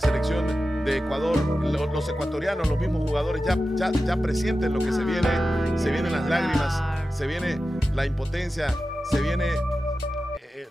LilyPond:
<<
  \new Staff \with { instrumentName = "Upright piano" } { \time 12/8 \key e \minor \tempo 4. = 46 <dis' a' d''>1. | <e' g' b'>1. | }
  \new Staff \with { instrumentName = "Tonewheel organ" } { \time 12/8 \key e \minor r4. <ais' b'>16 dis'16 a'16 <ais' b'>16 dis'16 a'16 b'16 dis'16 a'8 <a fis'>2~ | <a fis'>4 r2. d''4. d''8 | }
  \new Staff \with { instrumentName = "Tonewheel organ" } { \time 12/8 \key e \minor <a dis'>4. <fis a d''>8 r1 | <e g b>4. r4 <e g b>8 r2. | }
  \new Staff \with { instrumentName = "Fingered electric bass" } { \clef bass \time 12/8 \key e \minor b,,4. d,4. a,,4. b,,4. | e,,4. fis,,4. g,,4. b,,4. | }
  \new DrumStaff \with { instrumentName = "Drums" } \drummode { \time 12/8 <hh bd>8 hh8 hh8 <hh sn>8 hh8 hh8 <hh bd>8 hh8 <hh bd>8 <hh sn>8 hh8 <hh sn>8 | <hh bd>8 hh8 hh8 <hh sn>8 hh8 hh8 <hh bd>8 hh8 <hh bd sn>8 <hh sn>8 hh8 hh8 | }
>>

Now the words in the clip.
selección de Ecuador, los ecuatorianos, los mismos jugadores ya, ya, ya presienten lo que se viene. Ah, se vienen las lágrimas, se viene la impotencia, se viene eh,